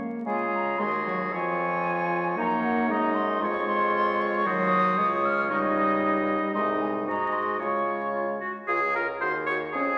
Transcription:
0.00 french horn A#3
0.26 bassoon C#3, french horn G#3, clarinet F4, oboe G#4, flute G#5
0.54 flute A#5
0.78 bassoon D#2, french horn G#3, clarinet F#4, oboe G#4, flute C6
1.07 french horn F#3, flute C#6
1.32 bassoon F2, french horn F3, clarinet F4, oboe C#5, flute G#5
2.37 bassoon F#2, french horn A#3, clarinet D#4, oboe C#5, flute A#5
2.63 flute F#5
2.89 french horn G#3, clarinet D#4, oboe D#5, flute A#5
3.15 flute C6
3.41 bassoon F2, french horn G#3, clarinet F4, oboe C#5, flute C#6
3.69 flute C6
3.94 flute C6
4.21 flute C#6
4.45 bassoon D#2, french horn F#3, clarinet F#4, oboe C5, flute D#6
4.97 bassoon C#2, french horn G#3, clarinet F4, oboe C#5
5.25 flute F6
5.50 french horn G3, clarinet D#4, oboe D#5, flute C#6
5.78 flute D#6
6.53 bassoon C2, french horn G#3, clarinet D#4, oboe D#5, flute C6
6.81 flute G#5
7.06 bassoon G#2, french horn G#3, clarinet F#4, oboe D#5, flute A#5
7.33 flute C6
7.59 bassoon C#3, french horn G#3, clarinet F4, oboe C#5, flute C#6
8.14 clarinet F4
8.40 clarinet F#4
8.67 bassoon C#2, french horn F4, oboe G#4, clarinet G#4, flute G#5
8.94 french horn F4, clarinet G#4, oboe A#4, flute A#5
9.20 bassoon D#2, french horn F#4, clarinet G#4, oboe C5, flute C6
9.46 french horn F#4, clarinet G#4, oboe C#5, flute C#6
9.73 bassoon F2, french horn C#4, oboe G#4, clarinet G#4, flute G#5

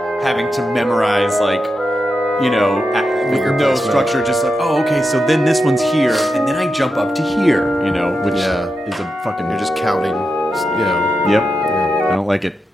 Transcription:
Already playing: bassoon F2, french horn G#4, oboe C5
0.04 clarinet C5, flute G#5
0.19 clarinet G#4, flute F5
0.36 clarinet C5, flute G#5
0.51 clarinet G#4, flute F5
0.67 clarinet C5, flute G#5
0.83 bassoon G#2, oboe G#4, french horn B4, clarinet B4, flute F5
1.31 french horn D#5
1.46 french horn C#5
1.77 french horn B4, clarinet B4, oboe F5
1.81 flute F5
2.11 oboe D#5
2.44 oboe C#5
2.75 bassoon A2, french horn F#4, clarinet C5, oboe D5, flute D#5
3.07 oboe C5
3.41 oboe D#5
3.72 bassoon A#2, clarinet D5, oboe D5, flute F5
4.07 oboe A#4
4.43 oboe D5
4.74 bassoon B2, french horn D#4, oboe B4, flute D#5, clarinet D#5
5.27 french horn F4
5.42 french horn F#4
5.79 french horn D#4, oboe D#5, clarinet D#5, flute D#5
6.35 french horn C#4
6.53 french horn D#4
6.91 bassoon A#2, french horn D4, clarinet A#4, flute F5, oboe F5
8.12 clarinet D5
8.76 clarinet D#5
8.97 oboe F#4, clarinet F5, flute F#5
9.36 bassoon D#2, french horn A#3
10.13 oboe G#4, flute G#5
10.51 bassoon D2, french horn F3, oboe A#4, clarinet F5, flute A#5
11.26 oboe G#4, flute G#5
11.63 bassoon D#2, french horn F#3, clarinet D#5
12.00 oboe F#4, flute F#5

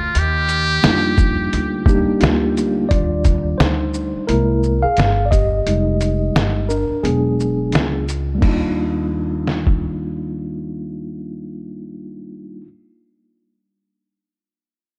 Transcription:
Already playing: upright bass D2, muted trumpet F4
0.15 upright bass D#2, muted trumpet G4, closed hi-hat
0.49 closed hi-hat, shaker
0.83 upright bass F2, tine electric piano G3 A#3 D4 D#4 E4, snare, closed hi-hat
0.92 tine electric piano F4
1.18 kick, shaker
1.53 upright bass D2, closed hi-hat
1.86 tine electric piano G3 A#3 D4 D#4 G4, kick, shaker
2.09 muted upright bass stroke
2.21 upright bass D2, tine electric piano A#3 F4, snare, closed hi-hat
2.57 closed hi-hat, shaker
2.89 upright bass D#2, tine electric piano G3 D4 F4 D5, kick, closed hi-hat
3.25 kick, closed hi-hat, shaker
3.58 upright bass D2, tine electric piano D#4 C5, snare, closed hi-hat
3.94 shaker
4.15 muted upright bass stroke
4.27 upright bass C2, tine electric piano G#3 A#3 E4 A#4, closed hi-hat
4.63 shaker
4.82 tine electric piano G#4 F5, muted upright bass stroke
4.97 upright bass G1, snare, closed hi-hat
5.25 tine electric piano D5
5.31 tine electric piano G4 D#5, kick, closed hi-hat, shaker
5.66 upright bass F1, tine electric piano G3 G#3 D#4, closed hi-hat
6.01 closed hi-hat, shaker
6.35 upright bass G1, snare, closed hi-hat
6.69 tine electric piano D4 A#4, shaker
6.90 muted upright bass stroke
7.03 upright bass E1, tine electric piano F#3 G#3 B3 D4 G#4, closed hi-hat
7.40 shaker
7.72 upright bass C#2, snare, closed hi-hat
8.09 closed hi-hat, shaker
8.35 tine electric piano G3 A#3
8.41 upright bass D#2, tine electric piano D4 D#4, kick, crash
8.48 tine electric piano F4
9.47 snare
9.67 kick

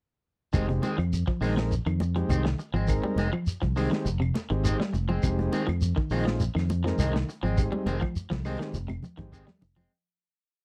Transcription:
0.53 fingered electric bass F1, clean electric guitar D#3 G#3 C4, transistor combo organ G#3 C4 D#4 G4, kick, closed hi-hat, claves, shekere
0.68 clean electric guitar C3, muted clean electric guitar stroke, closed hi-hat, high conga
0.82 clean electric guitar D#3 G#3 C4, closed hi-hat, high conga, shekere
0.98 fingered electric bass F2, clean electric guitar F3, muted clean electric guitar stroke, closed hi-hat, claves
1.13 closed hi-hat, shekere
1.27 clean electric guitar F3, muted clean electric guitar stroke, kick
1.41 fingered electric bass A#1, clean electric guitar D#3 G#3 C4, transistor combo organ G#3 C4 D#4 A#4, open hi-hat, claves, shekere
1.56 clean electric guitar F3, muted clean electric guitar stroke, snare
1.71 muted clean electric guitar stroke, closed hi-hat, shekere
1.86 fingered electric bass F2, clean electric guitar D#3, closed hi-hat, claves
2.00 muted clean electric guitar stroke, closed hi-hat, high conga, shekere
2.16 clean electric guitar F3, transistor combo organ G#3 C4 D#4 G4, closed hi-hat
2.29 fingered electric bass C2, clean electric guitar D#3 C4, muted clean electric guitar stroke, closed hi-hat, high conga, claves, shekere
2.45 clean electric guitar D#3, muted clean electric guitar stroke, snare, closed hi-hat
2.59 muted clean electric guitar stroke, closed hi-hat, shekere
2.74 fingered electric bass G#1, clean electric guitar F3 G#3 C4, closed hi-hat
2.88 transistor combo organ G#3 C4 D#4 A#4, kick, closed hi-hat, claves, shekere
3.03 clean electric guitar G3, muted clean electric guitar stroke, high conga
3.16 fingered electric bass F1, clean electric guitar G#3 C4, muted clean electric guitar stroke, snare, closed hi-hat, high conga, shekere
3.32 clean electric guitar F3, muted clean electric guitar stroke, claves
3.46 muted fingered electric bass stroke, closed hi-hat, shekere
3.62 fingered electric bass C2, clean electric guitar F3, muted clean electric guitar stroke, kick, closed hi-hat
3.76 clean electric guitar D#3 G#3 C4, transistor combo organ G#3 C4 D#4 G4, open hi-hat, claves, shekere
3.91 clean electric guitar D#3, muted clean electric guitar stroke, snare, closed hi-hat
4.05 fingered electric bass F1, muted clean electric guitar stroke, closed hi-hat, shekere
4.20 clean electric guitar C3, closed hi-hat, claves
4.34 muted clean electric guitar stroke, snare, closed hi-hat, high conga, shekere
4.50 fingered electric bass G#1, clean electric guitar D#3, transistor combo organ G#3 C4 D#4 G4, closed hi-hat
4.64 clean electric guitar D#3 G#3 C4, closed hi-hat, high conga, claves, shekere
4.79 clean electric guitar G3, muted clean electric guitar stroke, snare, closed hi-hat
4.93 fingered electric bass F1, muted clean electric guitar stroke, closed hi-hat, high conga, shekere
5.09 clean electric guitar F3 G#3 C4, high conga
5.23 fingered electric bass F1, transistor combo organ G#3 C4 D#4 G4, kick, closed hi-hat, claves, shekere
5.39 muted clean electric guitar stroke, closed hi-hat, high conga
5.52 clean electric guitar D#3 G#3 C4, snare, closed hi-hat, high conga, shekere
5.67 fingered electric bass F2, clean electric guitar F3, muted clean electric guitar stroke, closed hi-hat, high conga, claves
5.82 closed hi-hat, shekere
5.96 clean electric guitar D#3, muted clean electric guitar stroke, kick
6.10 fingered electric bass A#1, clean electric guitar D#3 G#3 C4, transistor combo organ G#3 C4 D#4 F4, open hi-hat, claves, shekere
6.25 clean electric guitar F3, muted clean electric guitar stroke, snare
6.40 muted clean electric guitar stroke, closed hi-hat, shekere
6.55 fingered electric bass F2, clean electric guitar D#3, snare, closed hi-hat, claves
6.70 muted clean electric guitar stroke, closed hi-hat, high conga, shekere
6.84 clean electric guitar F3, transistor combo organ G#3 C4 D#4 A#4, snare, closed hi-hat
6.98 fingered electric bass C2, clean electric guitar D#3 G#3 C4, snare, closed hi-hat, high conga, claves, shekere
7.13 clean electric guitar D#3, muted clean electric guitar stroke, snare, closed hi-hat
7.29 muted clean electric guitar stroke, closed hi-hat, shekere
7.43 fingered electric bass G#1, clean electric guitar F3 G#3 C4, closed hi-hat
7.57 transistor combo organ G#3 C4 D#4 G4, kick, closed hi-hat, claves, shekere
7.72 clean electric guitar G3, muted clean electric guitar stroke, high conga
7.86 fingered electric bass F1, clean electric guitar D#3 G#3 C4, closed hi-hat, high conga, shekere
8.01 clean electric guitar F3, muted clean electric guitar stroke, kick, high conga, claves
8.15 muted fingered electric bass stroke, closed hi-hat, shekere
8.30 fingered electric bass C2, clean electric guitar F3, muted clean electric guitar stroke, kick, snare, closed hi-hat
8.45 clean electric guitar D#3 G#3 C4, transistor combo organ G#3 C4 D#4 G4, open hi-hat, claves, shekere
8.59 clean electric guitar D#3, muted clean electric guitar stroke, snare, closed hi-hat
8.73 fingered electric bass F1, muted clean electric guitar stroke, closed hi-hat, high conga, shekere
8.88 clean electric guitar C3, closed hi-hat, high conga, claves
9.03 muted clean electric guitar stroke, closed hi-hat, low conga, shekere
9.17 fingered electric bass G#1, clean electric guitar D#3, transistor combo organ G#3 C4 D#4 G4, kick, closed hi-hat, low conga
9.32 clean electric guitar D#3 G#3 C4, kick, closed hi-hat, claves, shekere
9.47 clean electric guitar G3, muted clean electric guitar stroke, snare, closed hi-hat, low conga
9.61 fingered electric bass F1, muted clean electric guitar stroke, open hi-hat, low conga, shekere
9.76 clean electric guitar F3 G#3 C4, low conga

